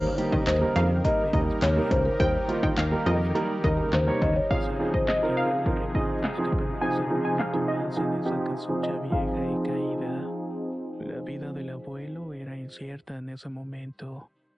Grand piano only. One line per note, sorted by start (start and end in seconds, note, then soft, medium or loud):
0.18 0.42 G3 medium
0.18 0.42 A#3 medium
0.18 0.42 D#4 medium
0.18 0.42 G4 medium
0.61 0.85 G3 medium
0.61 0.85 A#3 medium
0.61 0.85 D#4 medium
0.61 0.85 A#4 medium
1.04 1.20 G3 medium
1.04 1.21 A#3 medium
1.04 1.21 D#4 medium
1.04 1.21 A#4 medium
1.33 1.57 G3 medium
1.33 1.57 A#3 medium
1.33 1.58 D#4 medium
1.33 1.58 A#4 medium
1.76 2.01 G3 medium
1.76 2.01 A#3 medium
1.76 2.01 D#4 medium
1.76 2.01 A#4 medium
2.20 2.36 G3 medium
2.20 2.36 A#3 medium
2.20 2.36 D#4 medium
2.20 2.36 A#4 medium
2.48 2.73 G3 medium
2.48 2.73 A#3 medium
2.48 2.73 D#4 medium
2.48 2.73 F4 medium
2.92 3.16 G3 medium
2.92 3.16 A#3 medium
2.92 3.16 D#4 medium
2.92 3.16 A#4 medium
3.35 3.51 G3 medium
3.35 3.51 A#3 medium
3.35 3.51 D#4 medium
3.35 3.51 A#4 medium
3.64 3.88 G3 medium
3.64 3.88 A#3 medium
3.64 3.88 D#4 medium
3.64 3.88 A#4 medium
4.07 4.31 G3 medium
4.07 4.31 A#3 medium
4.07 4.31 D#4 medium
4.07 4.32 C#5 medium
4.50 4.67 F3 medium
4.50 4.67 C4 medium
4.50 4.67 D#4 medium
4.50 4.67 G#4 medium
4.79 5.03 F3 medium
4.79 5.04 C4 medium
4.79 5.04 D#4 medium
4.79 5.04 G#4 medium
5.22 5.47 F3 medium
5.22 5.47 C4 medium
5.22 5.47 D#4 medium
5.22 5.47 A#4 medium
5.66 5.82 F3 medium
5.66 5.82 C4 medium
5.66 5.82 D#4 medium
5.66 5.82 A#4 medium
5.95 6.19 F3 medium
5.95 6.19 C4 medium
5.95 6.19 D#4 medium
5.95 6.19 G#4 medium
6.38 6.62 F3 medium
6.38 6.62 C4 medium
6.38 6.62 D#4 medium
6.38 6.62 G#4 medium
6.81 6.97 F3 medium
6.81 6.97 C4 medium
6.81 6.98 D#4 medium
6.81 6.98 G#4 medium
7.10 7.34 F3 medium
7.10 7.34 C4 medium
7.10 7.34 D#4 medium
7.10 7.35 G#4 medium
7.53 7.78 F3 medium
7.53 7.78 C4 medium
7.53 7.78 D#4 medium
7.53 7.78 G#4 medium
7.97 8.13 F3 medium
7.97 8.13 C4 medium
7.97 8.13 D#4 medium
7.97 8.13 G#4 medium
8.26 8.50 F3 medium
8.26 8.50 C4 medium
8.26 8.50 D#4 medium
8.26 8.50 G4 medium
8.69 8.93 F3 medium
8.69 8.93 C4 medium
8.69 8.93 D#4 medium
8.69 8.93 G#4 medium
9.10 12.88 F3 medium
9.10 12.89 C4 medium
9.10 12.89 D#4 medium
9.10 12.90 G#4 medium